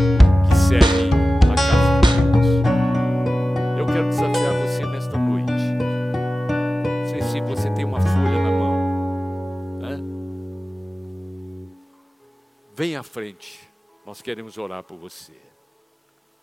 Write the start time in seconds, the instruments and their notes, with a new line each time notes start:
Already playing: upright bass F#2, steel-string acoustic guitar F#2 F#3 C#4 G#4 A#4
0.19 steel-string acoustic guitar F#2, kick, floor tom
0.50 steel-string acoustic guitar C#4, floor tom
0.81 steel-string acoustic guitar A#4, kick, snare
1.11 steel-string acoustic guitar G#4, floor tom
1.41 steel-string acoustic guitar B3, kick, floor tom
1.57 steel-string acoustic guitar C#4
1.72 steel-string acoustic guitar B4, floor tom, mid tom
2.03 steel-string acoustic guitar C#4, kick, snare, mid tom
2.18 floor tom
2.33 steel-string acoustic guitar A#4, mid tom
2.64 steel-string acoustic guitar B2 F#3 D4 F#4 C#5
2.94 steel-string acoustic guitar D4
3.26 steel-string acoustic guitar B4
3.56 steel-string acoustic guitar F#4
3.88 steel-string acoustic guitar D4
4.18 steel-string acoustic guitar G#4
4.34 steel-string acoustic guitar B4
4.51 steel-string acoustic guitar D4
4.83 steel-string acoustic guitar D5
5.14 steel-string acoustic guitar B2
5.48 steel-string acoustic guitar D4
5.80 steel-string acoustic guitar B4
6.14 steel-string acoustic guitar F#4
6.49 steel-string acoustic guitar D4
6.84 steel-string acoustic guitar B4
7.20 steel-string acoustic guitar A#2
7.57 steel-string acoustic guitar G#2
7.96 steel-string acoustic guitar F#2
8.05 steel-string acoustic guitar F#3
8.16 steel-string acoustic guitar C#4
8.26 steel-string acoustic guitar G#4
8.36 steel-string acoustic guitar A#4